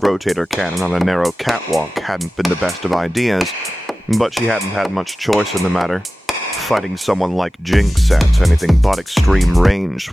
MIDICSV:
0, 0, Header, 1, 3, 480
1, 0, Start_track
1, 0, Tempo, 480000
1, 51, Time_signature, 4, 2, 24, 8
1, 9705, End_track
2, 0, Start_track
2, 0, Title_t, "Sub bass"
2, 0, Program_c, 0, 38
2, 7730, Note_on_c, 0, 33, 96
2, 7925, Note_off_c, 0, 33, 0
2, 7970, Note_on_c, 0, 33, 90
2, 8414, Note_off_c, 0, 33, 0
2, 8450, Note_on_c, 0, 38, 83
2, 8557, Note_off_c, 0, 38, 0
2, 9306, Note_on_c, 0, 31, 83
2, 9487, Note_off_c, 0, 31, 0
2, 9546, Note_on_c, 0, 28, 96
2, 9628, Note_off_c, 0, 28, 0
2, 9650, Note_on_c, 0, 33, 101
2, 9705, Note_off_c, 0, 33, 0
2, 9705, End_track
3, 0, Start_track
3, 0, Title_t, "Drums"
3, 51, Note_on_c, 9, 36, 117
3, 151, Note_off_c, 9, 36, 0
3, 290, Note_on_c, 9, 46, 87
3, 390, Note_off_c, 9, 46, 0
3, 530, Note_on_c, 9, 26, 84
3, 531, Note_on_c, 9, 36, 112
3, 630, Note_off_c, 9, 26, 0
3, 631, Note_off_c, 9, 36, 0
3, 771, Note_on_c, 9, 46, 88
3, 871, Note_off_c, 9, 46, 0
3, 1011, Note_on_c, 9, 36, 117
3, 1111, Note_off_c, 9, 36, 0
3, 1250, Note_on_c, 9, 46, 94
3, 1350, Note_off_c, 9, 46, 0
3, 1490, Note_on_c, 9, 26, 85
3, 1490, Note_on_c, 9, 36, 118
3, 1590, Note_off_c, 9, 26, 0
3, 1590, Note_off_c, 9, 36, 0
3, 1730, Note_on_c, 9, 46, 98
3, 1830, Note_off_c, 9, 46, 0
3, 1970, Note_on_c, 9, 36, 115
3, 2070, Note_off_c, 9, 36, 0
3, 2211, Note_on_c, 9, 46, 87
3, 2311, Note_off_c, 9, 46, 0
3, 2450, Note_on_c, 9, 26, 83
3, 2450, Note_on_c, 9, 36, 112
3, 2550, Note_off_c, 9, 26, 0
3, 2550, Note_off_c, 9, 36, 0
3, 2690, Note_on_c, 9, 46, 90
3, 2790, Note_off_c, 9, 46, 0
3, 2930, Note_on_c, 9, 36, 114
3, 3030, Note_off_c, 9, 36, 0
3, 3170, Note_on_c, 9, 46, 90
3, 3270, Note_off_c, 9, 46, 0
3, 3410, Note_on_c, 9, 26, 83
3, 3410, Note_on_c, 9, 36, 124
3, 3510, Note_off_c, 9, 26, 0
3, 3510, Note_off_c, 9, 36, 0
3, 3650, Note_on_c, 9, 46, 89
3, 3750, Note_off_c, 9, 46, 0
3, 3890, Note_on_c, 9, 36, 110
3, 3990, Note_off_c, 9, 36, 0
3, 4130, Note_on_c, 9, 46, 88
3, 4230, Note_off_c, 9, 46, 0
3, 4370, Note_on_c, 9, 26, 86
3, 4370, Note_on_c, 9, 36, 109
3, 4470, Note_off_c, 9, 26, 0
3, 4470, Note_off_c, 9, 36, 0
3, 4611, Note_on_c, 9, 46, 90
3, 4711, Note_off_c, 9, 46, 0
3, 4850, Note_on_c, 9, 36, 114
3, 4950, Note_off_c, 9, 36, 0
3, 5090, Note_on_c, 9, 46, 90
3, 5190, Note_off_c, 9, 46, 0
3, 5330, Note_on_c, 9, 26, 87
3, 5330, Note_on_c, 9, 36, 117
3, 5430, Note_off_c, 9, 26, 0
3, 5430, Note_off_c, 9, 36, 0
3, 5570, Note_on_c, 9, 46, 96
3, 5670, Note_off_c, 9, 46, 0
3, 5810, Note_on_c, 9, 36, 114
3, 5910, Note_off_c, 9, 36, 0
3, 6050, Note_on_c, 9, 46, 92
3, 6150, Note_off_c, 9, 46, 0
3, 6290, Note_on_c, 9, 26, 93
3, 6290, Note_on_c, 9, 36, 112
3, 6390, Note_off_c, 9, 26, 0
3, 6390, Note_off_c, 9, 36, 0
3, 6530, Note_on_c, 9, 46, 91
3, 6630, Note_off_c, 9, 46, 0
3, 6770, Note_on_c, 9, 36, 123
3, 6870, Note_off_c, 9, 36, 0
3, 7010, Note_on_c, 9, 46, 90
3, 7110, Note_off_c, 9, 46, 0
3, 7724, Note_on_c, 9, 54, 91
3, 7730, Note_on_c, 9, 36, 123
3, 7730, Note_on_c, 9, 49, 104
3, 7824, Note_off_c, 9, 54, 0
3, 7830, Note_off_c, 9, 36, 0
3, 7830, Note_off_c, 9, 49, 0
3, 7867, Note_on_c, 9, 69, 31
3, 7967, Note_off_c, 9, 69, 0
3, 7970, Note_on_c, 9, 54, 68
3, 7971, Note_on_c, 9, 46, 92
3, 8070, Note_off_c, 9, 54, 0
3, 8071, Note_off_c, 9, 46, 0
3, 8107, Note_on_c, 9, 69, 56
3, 8206, Note_off_c, 9, 69, 0
3, 8209, Note_on_c, 9, 54, 87
3, 8210, Note_on_c, 9, 26, 94
3, 8210, Note_on_c, 9, 36, 118
3, 8218, Note_on_c, 9, 38, 119
3, 8309, Note_off_c, 9, 54, 0
3, 8310, Note_off_c, 9, 26, 0
3, 8310, Note_off_c, 9, 36, 0
3, 8318, Note_off_c, 9, 38, 0
3, 8346, Note_on_c, 9, 69, 45
3, 8444, Note_on_c, 9, 54, 64
3, 8446, Note_off_c, 9, 69, 0
3, 8450, Note_on_c, 9, 46, 90
3, 8451, Note_on_c, 9, 38, 39
3, 8544, Note_off_c, 9, 54, 0
3, 8550, Note_off_c, 9, 46, 0
3, 8551, Note_off_c, 9, 38, 0
3, 8586, Note_on_c, 9, 69, 54
3, 8686, Note_off_c, 9, 69, 0
3, 8686, Note_on_c, 9, 54, 90
3, 8690, Note_on_c, 9, 36, 120
3, 8786, Note_off_c, 9, 54, 0
3, 8790, Note_off_c, 9, 36, 0
3, 8826, Note_on_c, 9, 69, 45
3, 8833, Note_on_c, 9, 38, 51
3, 8926, Note_off_c, 9, 69, 0
3, 8930, Note_on_c, 9, 46, 90
3, 8933, Note_off_c, 9, 38, 0
3, 8933, Note_on_c, 9, 54, 72
3, 9030, Note_off_c, 9, 46, 0
3, 9033, Note_off_c, 9, 54, 0
3, 9066, Note_on_c, 9, 69, 57
3, 9166, Note_off_c, 9, 69, 0
3, 9168, Note_on_c, 9, 38, 118
3, 9170, Note_on_c, 9, 26, 92
3, 9170, Note_on_c, 9, 36, 124
3, 9172, Note_on_c, 9, 54, 98
3, 9268, Note_off_c, 9, 38, 0
3, 9270, Note_off_c, 9, 26, 0
3, 9270, Note_off_c, 9, 36, 0
3, 9272, Note_off_c, 9, 54, 0
3, 9308, Note_on_c, 9, 38, 53
3, 9408, Note_off_c, 9, 38, 0
3, 9409, Note_on_c, 9, 38, 48
3, 9411, Note_on_c, 9, 46, 92
3, 9413, Note_on_c, 9, 54, 67
3, 9509, Note_off_c, 9, 38, 0
3, 9511, Note_off_c, 9, 46, 0
3, 9513, Note_off_c, 9, 54, 0
3, 9543, Note_on_c, 9, 38, 39
3, 9547, Note_on_c, 9, 69, 55
3, 9643, Note_off_c, 9, 38, 0
3, 9647, Note_off_c, 9, 69, 0
3, 9648, Note_on_c, 9, 54, 78
3, 9650, Note_on_c, 9, 36, 118
3, 9705, Note_off_c, 9, 36, 0
3, 9705, Note_off_c, 9, 54, 0
3, 9705, End_track
0, 0, End_of_file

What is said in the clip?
rotator cannon on a narrow catwalk hadn't been the best of ideas, but she hadn't had much choice in the matter. Fighting someone like Jinx at anything but extreme range